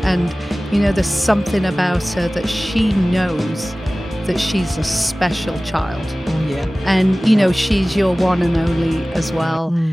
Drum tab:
HH |x-x-x-x-x-x-x-x-|x-x-x-x-x-x-x-x-|x-x-x-x-x-x-x-x-|x-x-x-x-x-x-x-x-|
SD |---oo-------o---|----o------oo---|----o-------o---|----o------oo---|
BD |o------oo-------|o------oo-------|o------oo-------|o------oo-------|

HH |x-x-x-x-x-x-x-x-|
SD |----o-------o---|
BD |o------oo-------|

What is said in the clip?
And you know, there's something about her that she knows that she's a special child Oh yeah. and you know she's your one and only as well